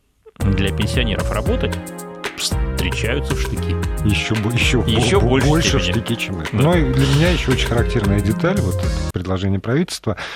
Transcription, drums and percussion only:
0.41 kick loud
0.41 shaker medium
0.67 shaker medium
0.82 finger snap medium
0.82 cross-stick loud
0.82 mid tom loud
0.82 shaker medium
0.94 kick loud
0.94 shaker medium
1.20 finger snap medium
1.20 kick medium
1.20 cross-stick medium
1.20 open hi-hat medium
1.20 shaker medium
1.34 shaker medium
1.46 kick loud
1.46 shaker medium
1.72 finger snap medium
1.72 cross-stick medium
1.72 shaker medium
1.87 shaker medium
1.99 shaker medium
2.25 finger snap medium
2.25 cross-stick medium
2.25 clap medium
2.25 shaker soft
2.40 shaker medium
2.51 kick loud
2.51 shaker medium
2.78 shaker medium
2.92 finger snap medium
2.92 cross-stick loud
2.92 mid tom loud
2.92 shaker medium
3.04 shaker medium
3.30 finger snap medium
3.30 kick medium
3.30 cross-stick medium
3.30 open hi-hat medium
3.30 shaker medium
3.45 finger snap medium
3.45 cross-stick medium
3.45 shaker medium
3.57 shaker medium
3.83 finger snap medium
3.83 kick medium
3.83 cross-stick medium
3.83 shaker medium
3.98 shaker medium
4.09 shaker medium
4.36 finger snap medium
4.36 cross-stick medium
4.36 clap loud
4.36 shaker soft
4.50 shaker medium
4.62 kick loud
4.62 shaker medium
4.88 shaker medium
5.03 finger snap medium
5.03 cross-stick loud
5.03 mid tom medium
5.03 shaker medium
5.15 kick loud
5.15 shaker medium
5.41 finger snap medium
5.41 kick medium
5.41 cross-stick medium
5.41 open hi-hat medium
5.41 shaker medium
5.55 shaker medium
5.67 kick loud
5.67 shaker medium
5.94 finger snap medium
5.94 cross-stick medium
5.94 shaker medium
6.08 shaker medium
6.20 shaker medium
6.46 finger snap medium
6.46 cross-stick medium
6.46 clap medium
6.46 shaker medium
6.61 shaker medium
6.73 kick loud
6.73 shaker medium
6.99 shaker medium
7.13 finger snap medium
7.13 cross-stick loud
7.13 mid tom loud
7.13 shaker medium
7.25 kick loud
7.25 shaker medium
7.51 finger snap medium
7.51 kick medium
7.51 cross-stick medium
7.51 clap medium
7.51 open hi-hat medium
7.51 shaker medium
7.66 finger snap medium
7.66 cross-stick loud
7.66 shaker medium
7.78 kick loud
7.78 shaker medium
8.04 finger snap medium
8.04 kick medium
8.04 cross-stick medium
8.04 mid tom medium
8.04 shaker medium
8.19 shaker medium
8.30 high tom medium
8.30 shaker medium
8.45 mid tom medium
8.57 mid tom medium
8.57 open hi-hat medium
8.57 shaker soft
8.71 floor tom medium
8.71 shaker medium
8.83 kick loud
8.83 crash medium

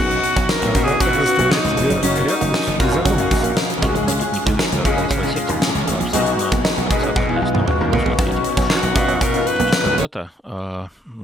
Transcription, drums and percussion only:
0.11 closed hi-hat soft
0.24 closed hi-hat medium
0.36 kick medium
0.36 closed hi-hat medium
0.49 snare loud
0.62 closed hi-hat medium
0.75 kick medium
0.75 closed hi-hat medium
0.88 closed hi-hat soft
1.00 kick medium
1.00 closed hi-hat medium
1.13 closed hi-hat soft
1.26 closed hi-hat medium
1.39 closed hi-hat medium
1.52 snare loud
1.65 closed hi-hat soft
1.77 closed hi-hat medium
1.90 closed hi-hat soft
2.03 closed hi-hat medium
2.16 closed hi-hat soft
2.28 closed hi-hat medium
2.41 closed hi-hat soft
2.54 snare loud
2.67 closed hi-hat medium
2.80 kick medium
2.80 closed hi-hat medium
2.93 closed hi-hat soft
3.06 kick medium
3.06 closed hi-hat medium
3.18 closed hi-hat medium
3.31 kick medium
3.31 closed hi-hat medium
3.44 closed hi-hat medium
3.57 snare loud
3.70 closed hi-hat soft
3.82 kick medium
3.82 closed hi-hat medium
3.95 closed hi-hat soft
4.08 closed hi-hat medium
4.21 closed hi-hat soft
4.34 closed hi-hat medium
4.47 kick medium
4.47 closed hi-hat medium
4.59 snare loud
4.72 closed hi-hat medium
4.85 kick medium
4.85 closed hi-hat medium
4.98 closed hi-hat soft
5.11 kick medium
5.11 closed hi-hat medium
5.23 closed hi-hat soft
5.36 closed hi-hat medium
5.49 closed hi-hat medium
5.62 snare loud
5.75 closed hi-hat soft
5.88 closed hi-hat medium
6.01 closed hi-hat soft
6.13 closed hi-hat medium
6.26 closed hi-hat soft
6.39 closed hi-hat medium
6.52 kick medium
6.52 closed hi-hat soft
6.65 snare loud
6.78 closed hi-hat medium
6.91 kick medium
6.91 closed hi-hat medium
7.04 closed hi-hat soft
7.16 kick medium
7.16 high tom medium
7.29 high tom soft
7.55 mid tom medium
7.68 mid tom medium
7.93 floor tom medium
8.06 floor tom medium
8.19 kick loud
8.19 closed hi-hat medium
8.32 closed hi-hat soft
8.44 closed hi-hat medium
8.57 kick medium
8.57 closed hi-hat soft
8.70 snare loud
8.83 closed hi-hat medium
8.96 kick medium
8.96 closed hi-hat medium
9.09 closed hi-hat soft
9.21 kick medium
9.21 closed hi-hat medium
9.34 closed hi-hat medium
9.47 closed hi-hat medium
9.60 closed hi-hat medium
9.73 snare loud
9.86 closed hi-hat soft
9.98 closed hi-hat medium

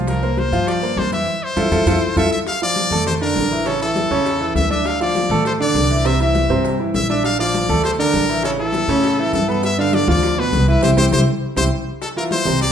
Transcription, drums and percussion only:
0.07 high bongo medium
0.07 high conga soft
0.07 maracas medium
0.22 high conga soft
0.22 maracas soft
0.37 high bongo medium
0.37 high conga medium
0.37 maracas soft
0.53 maracas medium
0.67 high bongo medium
0.67 high conga soft
0.67 maracas medium
0.82 high conga soft
0.82 maracas soft
0.97 high bongo medium
0.97 low bongo medium
0.97 high conga medium
0.97 maracas soft
1.12 high conga medium
1.12 maracas medium
1.57 low bongo loud
1.57 high conga loud
1.57 maracas loud
1.72 low bongo medium
1.72 high conga loud
1.72 maracas medium
1.87 low bongo loud
1.87 high conga loud
1.87 maracas loud
2.17 low bongo loud
2.17 high conga loud
2.17 maracas loud
2.47 high bongo medium
2.47 high conga soft
2.47 maracas medium
2.61 high conga soft
2.76 high bongo medium
2.76 high conga medium
2.76 maracas medium
2.91 high bongo soft
2.91 high conga loud
2.91 low conga medium
2.91 maracas soft
3.06 high bongo medium
3.06 high conga soft
3.06 low conga medium
3.06 maracas medium
3.36 high bongo soft
3.36 low bongo medium
3.36 high conga medium
3.36 maracas medium
3.51 high bongo soft
3.51 maracas soft
3.66 high bongo medium
3.66 high conga soft
3.66 maracas medium
3.81 high bongo soft
3.81 high conga soft
3.81 maracas medium
3.96 high bongo medium
3.96 high conga medium
3.96 maracas medium
4.11 high bongo soft
4.11 high conga soft
4.11 maracas soft
4.26 high bongo medium
4.26 high conga soft
4.26 maracas medium
4.41 high conga soft
4.55 high bongo soft
4.55 low bongo medium
4.55 high conga medium
4.55 maracas medium
4.70 high bongo soft
4.70 high conga medium
4.70 maracas soft
4.85 high bongo medium
4.85 high conga soft
4.85 maracas medium
5.00 high bongo soft
5.00 high conga soft
5.00 maracas medium
5.15 high bongo medium
5.15 high conga medium
5.15 maracas medium
5.30 high bongo soft
5.30 high conga medium
5.30 low conga medium
5.30 maracas soft
5.45 high bongo medium
5.45 maracas medium
5.60 high conga soft
5.75 high bongo soft
5.75 low bongo medium
5.75 high conga medium
5.75 maracas medium
5.90 high bongo soft
5.90 maracas soft
6.05 high bongo medium
6.05 high conga soft
6.05 maracas medium
6.20 high bongo soft
6.20 high conga soft
6.20 maracas medium
6.35 high bongo medium
6.35 high conga loud
6.35 maracas medium
6.50 high conga soft
6.50 maracas soft
6.65 high bongo medium
6.65 high conga soft
6.65 maracas medium
6.80 high conga soft
6.94 high bongo soft
6.94 low bongo medium
6.94 high conga medium
6.94 maracas medium
7.09 high bongo soft
7.09 high conga medium
7.09 maracas soft
7.24 high bongo medium
7.24 high conga soft
7.24 maracas medium
7.39 high bongo soft
7.39 high conga soft
7.54 high bongo medium
7.54 high conga medium
7.54 maracas medium
7.69 high bongo soft
7.69 high conga medium
7.69 low conga medium
7.69 maracas soft
7.84 high bongo medium
7.84 maracas medium
7.99 high conga soft
8.13 high bongo soft
8.13 low bongo medium
8.13 high conga medium
8.13 maracas medium
8.29 high bongo soft
8.43 high bongo medium
8.43 high conga soft
8.43 maracas medium
8.58 high bongo soft
8.58 high conga soft
8.73 high bongo medium
8.73 high conga medium
8.73 maracas medium
8.88 high bongo soft
8.88 high conga soft
8.88 maracas soft
9.03 high bongo medium
9.03 high conga soft
9.03 maracas medium
9.18 high conga soft
9.33 high bongo soft
9.33 low bongo medium
9.33 high conga medium
9.33 maracas medium
9.48 high bongo soft
9.48 maracas soft
9.63 high bongo medium
9.63 high conga soft
9.63 maracas medium
9.78 high bongo soft
9.78 high conga soft
9.93 high bongo medium
9.93 high conga loud
9.93 maracas medium
10.08 high bongo soft
10.08 high conga loud
10.08 low conga medium
10.08 maracas soft
10.23 high bongo medium
10.23 maracas medium
10.38 high conga soft
10.53 high bongo soft
10.53 low bongo medium
10.53 high conga medium
10.53 maracas medium
10.68 high bongo soft
10.68 maracas soft
10.82 low bongo loud
10.82 high conga loud
10.82 maracas loud
10.97 low bongo loud
10.97 high conga loud
10.97 maracas loud
11.12 low bongo loud
11.12 high conga loud
11.12 maracas loud
11.57 low bongo medium
11.57 high conga medium
11.57 maracas loud
12.01 high bongo medium
12.01 high conga soft
12.01 maracas medium
12.16 high bongo soft
12.16 high conga soft
12.31 high bongo medium
12.31 high conga medium
12.31 maracas medium
12.45 high bongo soft
12.45 high conga loud
12.45 low conga medium
12.61 high bongo medium
12.61 high conga soft
12.61 maracas medium

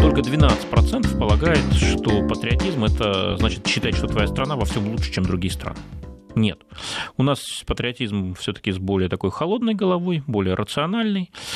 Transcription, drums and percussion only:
0.24 closed hi-hat medium
0.24 tambourine medium
0.40 kick medium
0.40 closed hi-hat medium
0.50 snare loud
0.50 clap loud
0.50 closed hi-hat medium
0.50 tambourine medium
0.77 kick loud
0.77 open hi-hat medium
0.77 tambourine medium
0.92 closed hi-hat medium
1.03 closed hi-hat medium
1.03 tambourine medium
1.29 kick medium
1.29 snare medium
1.29 closed hi-hat medium
1.29 tambourine medium
1.45 closed hi-hat medium
1.55 snare loud
1.55 clap medium
1.55 closed hi-hat medium
1.55 tambourine loud
1.72 kick loud
1.82 kick loud
1.82 open hi-hat medium
1.98 closed hi-hat medium
2.08 closed hi-hat medium
2.08 tambourine medium
2.34 closed hi-hat medium
2.34 tambourine medium
2.51 kick medium
2.51 closed hi-hat medium
2.60 snare loud
2.60 clap loud
2.60 closed hi-hat medium
2.60 tambourine loud
2.87 kick loud
2.87 open hi-hat medium
2.87 tambourine medium
3.03 closed hi-hat medium
3.13 closed hi-hat medium
3.13 tambourine medium
3.40 kick medium
3.40 snare medium
3.40 closed hi-hat medium
3.40 tambourine medium
3.56 closed hi-hat medium
3.66 snare loud
3.66 clap medium
3.66 closed hi-hat medium
3.66 tambourine loud
3.92 kick loud
3.92 open hi-hat medium
4.08 closed hi-hat medium
4.19 kick loud
4.19 closed hi-hat medium
4.19 tambourine medium
4.45 closed hi-hat medium
4.45 tambourine medium
4.61 kick medium
4.61 closed hi-hat medium
4.71 snare loud
4.71 clap loud
4.71 closed hi-hat medium
4.71 tambourine loud
4.97 kick loud
4.97 open hi-hat medium
4.97 tambourine medium
5.14 closed hi-hat medium
5.24 closed hi-hat medium
5.24 tambourine medium
5.50 kick medium
5.50 snare medium
5.50 closed hi-hat medium
5.50 tambourine medium
5.66 closed hi-hat medium
5.76 snare loud
5.76 clap medium
5.76 closed hi-hat medium
5.76 tambourine loud
5.92 kick loud
6.03 kick loud
6.03 open hi-hat medium
6.19 closed hi-hat medium
6.29 closed hi-hat medium
6.55 closed hi-hat medium
6.71 kick medium
6.71 closed hi-hat medium
6.81 snare loud
6.81 clap loud
6.81 closed hi-hat medium
7.08 open hi-hat medium
7.24 closed hi-hat medium
7.35 snare medium
7.35 closed hi-hat medium
7.51 snare medium
7.61 closed hi-hat medium
7.77 snare medium
7.77 closed hi-hat soft
7.88 snare medium
7.88 closed hi-hat medium
8.14 snare loud
8.14 closed hi-hat medium
8.30 snare medium
8.30 closed hi-hat medium

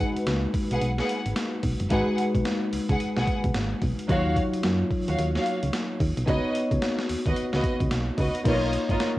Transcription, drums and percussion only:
0.00 kick loud
0.00 closed hi-hat medium
0.17 closed hi-hat medium
0.27 snare loud
0.27 closed hi-hat medium
0.54 kick loud
0.54 open hi-hat medium
0.71 closed hi-hat medium
0.81 closed hi-hat medium
0.98 snare medium
1.09 closed hi-hat medium
1.26 closed hi-hat medium
1.36 snare loud
1.36 closed hi-hat medium
1.63 kick medium
1.63 open hi-hat medium
1.80 closed hi-hat medium
1.90 kick loud
1.90 closed hi-hat medium
2.18 closed hi-hat medium
2.35 kick medium
2.35 closed hi-hat medium
2.45 snare loud
2.45 closed hi-hat medium
2.73 open hi-hat medium
2.89 kick medium
2.89 closed hi-hat medium
3.00 closed hi-hat medium
3.17 snare medium
3.27 kick loud
3.27 closed hi-hat medium
3.44 kick loud
3.44 closed hi-hat medium
3.55 snare loud
3.55 closed hi-hat medium
3.82 kick medium
3.82 open hi-hat medium
3.99 closed hi-hat soft
4.09 kick loud
4.09 closed hi-hat medium
4.36 kick medium
4.36 closed hi-hat medium
4.54 closed hi-hat medium
4.64 snare loud
4.64 closed hi-hat medium
4.91 kick loud
4.91 open hi-hat medium
5.08 closed hi-hat medium
5.19 closed hi-hat medium
5.35 snare medium
5.46 closed hi-hat medium
5.63 closed hi-hat soft
5.73 snare loud
5.73 closed hi-hat medium
6.00 kick medium
6.00 open hi-hat medium
6.17 closed hi-hat soft
6.27 kick loud
6.27 closed hi-hat medium
6.55 closed hi-hat medium
6.71 kick medium
6.71 closed hi-hat medium
6.82 snare loud
6.82 closed hi-hat medium
6.99 snare medium
7.09 open hi-hat medium
7.26 kick medium
7.26 closed hi-hat medium
7.36 closed hi-hat medium
7.53 snare medium
7.64 kick loud
7.64 closed hi-hat medium
7.80 kick loud
7.80 closed hi-hat medium
7.91 snare loud
7.91 closed hi-hat medium
8.18 kick medium
8.18 open hi-hat medium
8.35 closed hi-hat medium
8.45 kick loud
8.45 closed hi-hat medium
8.45 crash loud
8.73 closed hi-hat medium
8.89 kick medium
8.89 closed hi-hat soft
9.00 snare loud
9.00 closed hi-hat medium

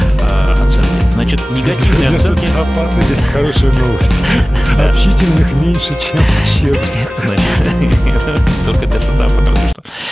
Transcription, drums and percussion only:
0.01 kick medium
0.01 shaker medium
0.19 cross-stick medium
0.19 closed hi-hat medium
0.19 shaker soft
0.29 closed hi-hat medium
0.29 shaker soft
0.46 shaker soft
0.56 shaker medium
0.73 closed hi-hat soft
0.73 shaker soft
0.83 snare loud
0.83 closed hi-hat medium
0.83 shaker soft
1.00 kick loud
1.00 closed hi-hat medium
1.00 shaker soft
1.11 shaker medium
1.28 shaker soft
1.38 closed hi-hat medium
1.38 shaker soft
1.55 closed hi-hat soft
1.55 shaker soft
1.62 cross-stick soft
1.62 closed hi-hat soft
1.65 closed hi-hat soft
1.65 shaker medium
1.71 closed hi-hat soft
1.75 closed hi-hat soft
1.82 kick loud
1.82 closed hi-hat soft
1.82 shaker soft
1.92 snare loud
1.92 closed hi-hat medium
1.92 shaker soft
2.10 closed hi-hat soft
2.10 shaker soft
2.20 kick medium
2.20 shaker medium
2.37 cross-stick medium
2.37 closed hi-hat medium
2.47 snare medium
2.47 closed hi-hat medium
2.47 shaker soft
2.50 shaker soft
2.53 shaker soft
2.56 shaker soft
2.61 shaker soft
2.65 shaker soft
2.74 shaker medium
2.91 closed hi-hat soft
3.01 snare loud
3.01 closed hi-hat medium
3.01 shaker soft
3.19 kick medium
3.19 closed hi-hat medium
3.19 shaker soft
3.29 shaker medium
3.46 shaker soft
3.56 kick loud
3.56 closed hi-hat medium
3.56 shaker soft
3.73 closed hi-hat soft
3.73 shaker soft
3.83 cross-stick soft
3.83 shaker medium
4.01 kick loud
4.01 closed hi-hat soft
4.01 shaker soft
4.11 snare loud
4.11 closed hi-hat medium
4.11 shaker soft
4.28 closed hi-hat soft
4.28 shaker soft
4.38 kick medium
4.38 shaker medium
4.56 cross-stick medium
4.56 closed hi-hat medium
4.56 shaker soft
4.66 closed hi-hat medium
4.66 shaker soft
4.83 shaker soft
4.93 shaker medium
5.10 closed hi-hat soft
5.10 shaker soft
5.20 snare loud
5.20 closed hi-hat medium
5.20 shaker soft
5.37 kick loud
5.37 closed hi-hat medium
5.37 shaker soft
5.47 shaker medium
5.65 shaker soft
5.75 closed hi-hat medium
5.75 shaker soft
5.92 closed hi-hat soft
5.92 shaker soft
6.02 cross-stick soft
6.02 shaker medium
6.19 kick loud
6.19 closed hi-hat soft
6.19 shaker soft
6.29 snare loud
6.29 closed hi-hat medium
6.29 shaker soft
6.46 closed hi-hat soft
6.46 shaker soft
6.56 kick medium
6.56 shaker medium
6.65 cross-stick soft
6.74 closed hi-hat medium
6.74 shaker soft
6.83 snare medium
6.83 closed hi-hat medium
6.83 shaker soft
7.00 shaker soft
7.28 closed hi-hat soft
7.28 shaker medium
7.38 snare loud
7.38 closed hi-hat medium
7.38 shaker soft
7.55 kick medium
7.55 closed hi-hat medium
7.55 shaker soft
7.65 shaker medium
7.82 shaker soft
7.92 kick loud
7.92 closed hi-hat medium
7.92 shaker soft
8.10 closed hi-hat soft
8.10 shaker soft
8.20 cross-stick soft
8.20 shaker medium
8.37 kick loud
8.37 closed hi-hat soft
8.37 shaker soft
8.47 snare loud
8.47 closed hi-hat medium
8.47 shaker soft
8.64 closed hi-hat soft
8.64 shaker soft
8.74 kick medium
8.74 shaker medium
8.92 cross-stick soft
8.92 closed hi-hat medium
8.92 shaker soft
9.02 closed hi-hat medium
9.02 shaker soft
9.19 shaker soft
9.28 shaker medium
9.46 closed hi-hat soft
9.46 shaker soft
9.56 snare loud
9.56 closed hi-hat medium
9.56 shaker soft

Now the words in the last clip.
а, оценки. Значит, негативные Для оценки... социопата есть хорошая новость. Общительных меньше, чем щедрых. Только для социопата разве что.